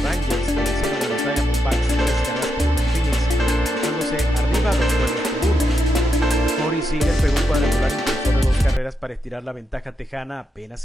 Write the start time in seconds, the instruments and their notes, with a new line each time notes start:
Already playing: sub bass F1, grand piano A3 F4 G4 D5, string section D4 G4 A4, riser
0.05 snare
0.12 closed hi-hat
0.22 closed hi-hat
0.30 synth arpeggio sound F4, snare, closed hi-hat
0.48 synth arpeggio sound D4, closed hi-hat
0.56 grand piano A3 F4 G4 D5
0.65 grand piano A3 F4 G4 D5, closed hi-hat
0.83 grand piano A3 F4 G4 D5, synth arpeggio sound G4, closed hi-hat
0.92 snare
1.01 synth arpeggio sound A4, snare, closed hi-hat
1.10 grand piano A3 F4 G4 D5
1.18 synth arpeggio sound D4, closed hi-hat
1.36 sub bass A#1, string section C4, synth arpeggio sound D4, closed hi-hat
1.54 closed hi-hat
1.71 synth arpeggio sound F4, snare, closed hi-hat
1.81 snare
1.89 synth arpeggio sound D4, snare, closed hi-hat
1.97 grand piano A#3 D4 A4 C5, snare
2.06 grand piano A#3 D4 A4 C5, closed hi-hat
2.16 snare
2.25 closed hi-hat
2.35 snare
2.42 synth arpeggio sound A#4, snare, closed hi-hat
2.59 sub bass D2, synth arpeggio sound D4, closed hi-hat
2.78 sub bass A#1, closed hi-hat, open hi-hat
2.87 snare
2.95 closed hi-hat
3.04 closed hi-hat
3.12 snare, closed hi-hat
3.30 synth arpeggio sound F4, closed hi-hat
3.39 grand piano A#3 D4 A4 C5
3.47 grand piano A#3 D4 A4 C5, synth arpeggio sound D4, closed hi-hat
3.65 closed hi-hat
3.75 snare
3.83 synth arpeggio sound F4, snare, closed hi-hat
4.01 synth arpeggio sound D4, closed hi-hat
4.19 sub bass A#1, closed hi-hat
4.36 closed hi-hat
4.53 synth arpeggio sound A#4, snare, closed hi-hat
4.63 snare
4.72 synth arpeggio sound D4, snare, closed hi-hat
4.80 grand piano A#3 D4 A4 C5, snare
4.88 grand piano A#3 D4 A4 C5, closed hi-hat
4.98 snare
5.07 closed hi-hat
5.16 snare
5.25 snare, closed hi-hat
5.42 sub bass D2, synth arpeggio sound F4, closed hi-hat
5.60 sub bass A#1, synth arpeggio sound D4, closed hi-hat, open hi-hat
5.69 snare
5.78 closed hi-hat
5.86 closed hi-hat
5.95 synth arpeggio sound F4, snare, closed hi-hat
6.13 synth arpeggio sound D4, closed hi-hat
6.21 grand piano A#3 D4 A4 C5
6.29 grand piano A#3 D4 A4 C5, closed hi-hat
6.48 closed hi-hat
6.57 snare
7.00 sub bass F1, grand piano A3 F4 G4 D5, string section A3 D4 G4, synth arpeggio sound D4, kick, closed hi-hat, crash
7.19 kick, closed hi-hat
7.28 snare
7.36 synth arpeggio sound F4, snare, closed hi-hat
7.45 snare
7.54 synth arpeggio sound D4, snare, closed hi-hat
7.62 grand piano A3 F4 G4 D5, snare
7.71 grand piano A3 F4 G4 D5, closed hi-hat
7.81 snare
7.90 closed hi-hat
7.98 snare
8.07 synth arpeggio sound A4, snare, closed hi-hat
8.25 sub bass A1, synth arpeggio sound D4, closed hi-hat
8.43 sub bass F1, kick, closed hi-hat, open hi-hat
8.52 snare
8.60 kick, closed hi-hat
8.68 snare, closed hi-hat